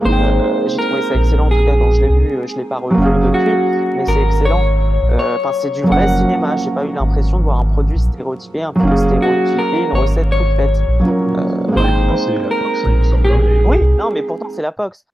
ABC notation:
X:1
M:4/4
L:1/16
Q:"Swing 16ths" 1/4=82
K:F#
V:1 name="Clean electric guitar"
^B4 A4 G6 z2 | z2 F4 A2 c4 c4 | f12 z4 | z2 F2 A2 c2 c8 |
^B4 A4 G6 z2 |]
V:2 name="Felt piano"
[G,A,^B,D=g]16 | [F,A,CGe]16 | [E,F,A,CA]16 | [F,A,CGe]12 [F,A,CEA]4 |
[G,A,^B,D=g]16 |]
V:3 name="Sub bass" clef=bass
G,,,2 z4 A,,,4- A,,, ^B,,, z4 | F,,,2 z4 G,,,4- G,,, A,,, z4 | F,,,2 z4 G,,,4- G,,, A,,, z4 | F,,,2 z4 G,,,4- G,,, A,,, z4 |
G,,,2 z4 A,,,4- A,,, ^B,,, z4 |]